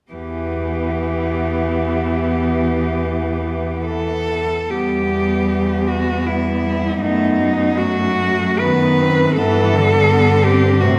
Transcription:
0.12 4.45 E2 soft
0.12 4.45 E3 soft
0.12 4.45 B3 soft
0.12 3.82 G4 soft
3.85 4.72 A4 medium
4.70 6.98 E2 soft
4.70 6.22 G3 soft
4.70 5.07 B3 soft
4.70 5.89 G4 soft
5.09 6.98 B3 soft
5.88 6.28 F#4 soft
6.26 7.03 G3 soft
6.26 7.00 E4 soft
7.00 9.33 F#2 soft
7.00 7.41 A3 soft
7.00 7.80 B3 soft
7.00 7.78 D#4 medium
7.39 8.63 F#3 soft
7.77 8.19 A3 soft
7.77 8.61 F#4 medium
8.20 8.64 A3 soft
8.59 9.37 D#3 soft
8.59 9.03 B3 soft
8.59 9.35 B4 medium
9.01 9.39 C4 soft
9.36 10.84 G2 soft
9.36 9.75 E3 medium
9.36 10.09 B3 soft
9.36 10.46 A4 medium
9.73 10.83 D3 soft
10.10 10.45 B3 medium
10.45 10.82 C4 soft
10.45 10.82 G4 medium
10.80 10.98 A2 soft
10.80 10.98 C3 soft
10.80 10.98 C4 soft
10.80 10.98 F#4 medium

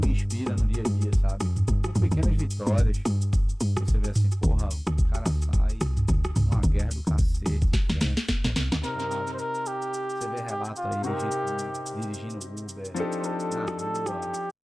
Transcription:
0.03 0.41 G2 loud
0.03 kick loud
0.03 shaker medium
0.19 shaker medium
0.30 open hi-hat medium
0.30 shaker medium
0.46 0.80 G2 loud
0.46 cross-stick loud
0.46 shaker medium
0.58 kick loud
0.58 shaker medium
0.74 shaker medium
0.85 1.33 G2 loud
0.85 cross-stick medium
0.85 open hi-hat medium
0.85 shaker loud
1.01 shaker soft
1.13 kick loud
1.13 shaker medium
1.29 shaker soft
1.40 1.64 F2 medium
1.40 cross-stick loud
1.40 open hi-hat medium
1.40 shaker loud
1.56 mid tom medium
1.56 shaker medium
1.68 1.92 G2 medium
1.68 kick medium
1.68 shaker medium
1.84 cross-stick loud
1.84 shaker medium
1.95 2.09 F2 medium
1.95 mid tom medium
1.95 open hi-hat medium
1.95 shaker medium
2.11 2.21 D2 loud
2.11 shaker medium
2.23 2.61 G2 loud
2.23 kick loud
2.23 shaker medium
2.39 shaker medium
2.51 open hi-hat medium
2.51 shaker medium
2.66 3.00 G2 loud
2.66 shaker medium
2.78 kick loud
2.78 shaker medium
2.94 shaker medium
3.05 3.53 G2 loud
3.05 cross-stick medium
3.05 open hi-hat medium
3.05 shaker loud
3.21 shaker soft
3.33 kick loud
3.33 shaker medium
3.49 shaker soft
3.60 3.84 G2 medium
3.60 open hi-hat medium
3.60 shaker loud
3.77 cross-stick loud
3.77 mid tom medium
3.77 shaker medium
3.88 kick medium
3.88 shaker medium
4.04 shaker medium
4.15 mid tom medium
4.15 open hi-hat medium
4.15 shaker medium
4.31 shaker medium
4.43 4.81 D2 loud
4.43 kick loud
4.43 shaker medium
4.59 shaker medium
4.71 open hi-hat medium
4.71 shaker medium
4.87 5.21 D2 loud
4.87 cross-stick loud
4.87 shaker medium
4.98 kick loud
4.98 shaker medium
5.14 shaker medium
5.26 5.73 D2 loud
5.26 cross-stick medium
5.26 open hi-hat medium
5.26 shaker loud
5.42 shaker medium
5.53 kick loud
5.53 shaker medium
5.69 shaker soft
5.81 6.05 C2 medium
5.81 cross-stick loud
5.81 open hi-hat medium
5.81 shaker loud
5.97 mid tom medium
5.97 shaker medium
6.08 6.32 D2 loud
6.08 kick medium
6.08 shaker medium
6.24 cross-stick loud
6.24 shaker medium
6.36 6.50 C2 medium
6.36 mid tom medium
6.36 open hi-hat medium
6.36 shaker medium
6.52 6.62 A1 medium
6.52 shaker medium
6.63 7.01 D2 loud
6.63 kick loud
6.63 shaker medium
6.79 shaker medium
6.91 open hi-hat medium
6.91 shaker loud
7.07 7.41 D2 loud
7.07 shaker medium
7.18 kick loud
7.18 shaker medium
7.34 shaker medium
7.46 7.70 D2 loud
7.46 cross-stick medium
7.46 open hi-hat medium
7.46 shaker loud
7.62 kick loud
7.62 shaker medium
7.73 kick loud
7.73 snare medium
7.73 shaker medium
7.89 7.99 D2 medium
7.89 snare medium
7.89 shaker soft
8.01 8.15 C2 loud
8.01 snare medium
8.01 open hi-hat medium
8.01 shaker loud
8.17 snare medium
8.17 shaker medium
8.28 kick medium
8.28 snare medium
8.28 shaker medium
8.44 8.54 A1 medium
8.44 snare medium
8.44 shaker medium
8.56 8.70 C2 medium
8.56 snare loud
8.56 open hi-hat medium
8.56 shaker medium
8.72 8.82 D2 loud
8.72 snare loud
8.72 shaker medium
8.82 10.99 C3 medium
8.82 11.00 C4 medium
8.82 11.00 D#4 medium
8.82 9.30 A#4 loud
8.82 shaker medium
8.87 11.01 A#4 medium
8.99 shaker medium
9.11 shaker medium
9.27 shaker medium
9.34 9.41 C5 medium
9.39 9.69 A#4 loud
9.39 shaker medium
9.54 shaker soft
9.66 10.49 G4 loud
9.66 shaker medium
9.82 shaker soft
9.94 shaker medium
10.10 shaker soft
10.21 shaker medium
10.37 shaker medium
10.48 10.62 G4 medium
10.48 shaker medium
10.64 shaker medium
10.76 11.02 F4 medium
10.76 shaker medium
10.92 shaker soft
11.02 12.92 C3 medium
11.02 12.92 C4 medium
11.02 12.93 D#4 medium
11.02 12.10 G4 medium
11.02 shaker medium
11.07 12.94 A#4 medium
11.19 shaker medium
11.31 shaker medium
11.47 shaker medium
11.59 shaker medium
11.75 shaker medium
11.86 shaker medium
12.02 shaker soft
12.14 shaker medium
12.30 shaker soft
12.41 shaker loud
12.57 shaker medium
12.69 shaker medium
12.85 shaker medium
12.94 14.52 F3 medium
12.94 14.52 C4 medium
12.94 14.52 D4 medium
12.94 14.52 D#4 medium
12.94 shaker medium
12.99 14.52 G4 medium
12.99 14.52 A4 medium
13.12 shaker soft
13.19 13.27 C5 medium
13.24 13.80 A4 medium
13.24 shaker medium
13.40 shaker medium
13.52 shaker medium
13.67 cross-stick loud
13.67 shaker medium
13.79 14.09 A4 medium
13.79 shaker medium
13.95 shaker medium
14.06 14.52 G4 medium
14.06 cross-stick medium
14.06 shaker medium
14.22 shaker soft
14.34 shaker medium

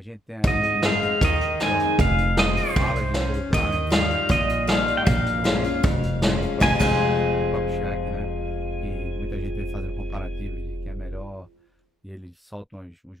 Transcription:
0.44 1.04 G#1 medium
0.44 1.17 G#2 medium
0.44 0.86 D#5 medium
0.44 kick loud
0.44 closed hi-hat medium
0.63 closed hi-hat medium
0.82 1.20 G#3 soft
0.82 1.20 C4 soft
0.82 1.20 D#4 medium
0.82 1.21 G#4 medium
0.82 1.24 F5 medium
0.82 snare loud
0.82 closed hi-hat medium
1.02 closed hi-hat medium
1.21 1.81 D#2 medium
1.21 1.95 D#3 medium
1.21 1.63 D#5 medium
1.21 kick loud
1.21 closed hi-hat medium
1.41 closed hi-hat medium
1.60 1.97 G#3 soft
1.60 1.97 C4 medium
1.60 1.97 D#4 medium
1.60 1.98 G#4 medium
1.60 2.00 G#5 medium
1.60 snare medium
1.60 closed hi-hat medium
1.79 closed hi-hat medium
1.98 2.58 F1 medium
1.98 2.72 F2 medium
1.98 2.39 F5 medium
1.98 kick loud
1.98 closed hi-hat medium
2.18 closed hi-hat medium
2.37 2.74 F3 medium
2.37 2.75 G#3 medium
2.37 2.75 C4 medium
2.37 2.75 F4 medium
2.37 2.58 D#5 medium
2.37 snare loud
2.37 closed hi-hat medium
2.57 3.34 C5 medium
2.57 closed hi-hat medium
2.76 3.36 C2 medium
2.76 3.13 C3 medium
2.76 kick loud
2.76 closed hi-hat medium
2.95 closed hi-hat medium
3.14 3.51 C#4 medium
3.14 snare medium
3.14 closed hi-hat medium
3.33 closed hi-hat soft
3.53 4.12 D#2 medium
3.53 3.89 D#3 medium
3.53 3.93 D#5 medium
3.53 kick loud
3.53 closed hi-hat medium
3.72 closed hi-hat medium
3.90 4.27 D#3 soft
3.90 4.28 G3 medium
3.90 4.28 D#4 medium
3.90 4.28 F4 medium
3.90 4.31 F5 medium
3.90 snare loud
3.90 closed hi-hat medium
4.11 closed hi-hat medium
4.29 4.89 A#1 medium
4.29 5.03 A#2 medium
4.29 4.70 D#5 medium
4.29 kick medium
4.29 closed hi-hat medium
4.49 closed hi-hat medium
4.67 5.04 D#3 medium
4.67 5.05 G3 medium
4.67 5.05 D#4 medium
4.67 5.05 F4 medium
4.67 4.97 F5 medium
4.67 snare loud
4.67 closed hi-hat medium
4.88 closed hi-hat medium
4.97 5.05 G5 medium
5.06 5.66 A#1 medium
5.06 5.80 A#2 medium
5.06 6.22 F5 medium
5.06 kick loud
5.06 closed hi-hat medium
5.26 closed hi-hat medium
5.44 5.63 F3 medium
5.44 5.64 G#3 medium
5.44 5.64 C#4 medium
5.44 5.63 F4 medium
5.44 snare medium
5.44 closed hi-hat medium
5.64 5.84 C#4 soft
5.64 5.83 F4 soft
5.64 closed hi-hat soft
5.83 6.43 F1 medium
5.83 6.57 F2 medium
5.83 kick loud
5.83 closed hi-hat medium
6.03 closed hi-hat medium
6.22 6.59 F3 soft
6.22 6.59 G#3 soft
6.22 6.60 C#4 medium
6.22 6.60 F4 medium
6.22 snare loud
6.22 closed hi-hat medium
6.42 closed hi-hat soft
6.60 6.72 F1 medium
6.60 6.79 F2 medium
6.60 6.80 C3 medium
6.60 6.80 F3 medium
6.60 6.81 G#3 medium
6.60 6.81 C4 medium
6.60 6.82 F4 medium
6.60 6.73 G#5 medium
6.60 kick medium
6.60 snare medium
6.79 11.16 F1 medium
6.79 11.19 F2 medium
6.79 11.20 C3 medium
6.79 11.20 F3 medium
6.79 11.21 G#3 medium
6.79 11.21 C4 medium
6.79 11.21 F4 medium
6.79 10.47 G#5 medium
6.79 kick medium
6.79 crash medium

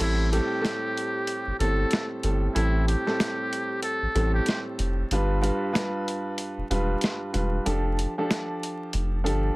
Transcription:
0.00 0.40 A1 loud
0.00 0.28 A2 medium
0.00 0.28 G3 medium
0.00 0.28 C4 medium
0.00 0.29 E4 medium
0.00 0.28 A4 loud
0.00 closed hi-hat medium
0.00 crash medium
0.32 0.59 A2 medium
0.32 0.60 G3 medium
0.32 0.60 C4 medium
0.32 1.56 G4 medium
0.32 0.60 A4 loud
0.32 closed hi-hat medium
0.61 1.52 A2 loud
0.61 1.52 G3 medium
0.61 1.52 C4 medium
0.61 1.52 A4 loud
0.61 snare loud
0.66 closed hi-hat medium
0.97 closed hi-hat medium
1.27 closed hi-hat medium
1.47 1.52 G1 soft
1.59 1.85 G1 medium
1.59 2.20 A2 medium
1.59 2.20 G3 medium
1.59 2.20 C4 medium
1.59 2.07 A4 medium
1.59 2.20 A4 loud
1.59 closed hi-hat medium
1.91 snare loud
1.91 closed hi-hat medium
2.23 2.48 G1 medium
2.23 2.53 A2 medium
2.23 2.53 G3 medium
2.23 2.53 C4 medium
2.23 2.54 A4 medium
2.23 closed hi-hat medium
2.55 2.95 A1 loud
2.55 3.01 A2 medium
2.55 3.02 G3 medium
2.55 3.02 C4 medium
2.55 2.84 E4 medium
2.55 3.02 A4 loud
2.55 closed hi-hat medium
2.88 3.79 G4 medium
2.88 closed hi-hat medium
3.06 4.08 A2 medium
3.06 4.08 G3 medium
3.06 4.08 C4 medium
3.06 4.08 A4 loud
3.06 snare soft
3.20 snare loud
3.20 closed hi-hat medium
3.53 closed hi-hat medium
3.83 4.31 A4 medium
3.83 closed hi-hat medium
4.02 4.07 A1 soft
4.15 4.40 A1 medium
4.15 5.04 A2 medium
4.15 5.05 G3 medium
4.15 5.05 C4 medium
4.15 5.05 A4 loud
4.15 closed hi-hat medium
4.34 4.63 G4 medium
4.46 snare loud
4.46 closed hi-hat medium
4.79 5.04 F1 medium
4.79 closed hi-hat medium
5.10 5.51 G1 loud
5.10 5.40 G2 medium
5.10 5.40 G3 medium
5.10 5.41 F4 medium
5.10 5.41 B4 loud
5.10 closed hi-hat loud
5.42 5.71 G2 medium
5.42 5.72 G3 medium
5.42 5.72 F4 medium
5.42 5.72 B4 loud
5.42 closed hi-hat medium
5.73 6.63 G2 medium
5.73 6.63 G3 medium
5.73 6.63 F4 medium
5.73 6.64 B4 loud
5.73 snare loud
5.73 closed hi-hat medium
6.08 closed hi-hat medium
6.38 closed hi-hat medium
6.57 6.62 E1 soft
6.70 6.95 E1 medium
6.70 7.30 G2 medium
6.70 7.30 G3 medium
6.70 7.30 F4 medium
6.70 7.30 B4 loud
6.70 closed hi-hat medium
7.01 snare loud
7.01 closed hi-hat medium
7.33 7.59 E1 medium
7.33 7.63 G2 medium
7.33 7.63 G3 medium
7.33 7.64 F4 medium
7.33 7.64 B4 medium
7.33 closed hi-hat medium
7.65 8.06 F1 loud
7.65 8.12 F3 medium
7.65 8.12 D4 medium
7.65 8.12 G4 medium
7.65 8.12 A4 medium
7.65 closed hi-hat loud
7.99 closed hi-hat medium
8.18 9.19 F3 medium
8.18 9.19 D4 medium
8.18 9.19 G4 medium
8.18 9.19 A4 loud
8.31 snare loud
8.31 closed hi-hat medium
8.63 closed hi-hat medium
8.93 9.27 F1 loud
8.93 closed hi-hat medium
9.24 9.51 G1 medium
9.24 9.56 F3 medium
9.24 9.56 D4 medium
9.24 9.56 G4 medium
9.24 9.56 A4 medium
9.24 closed hi-hat medium

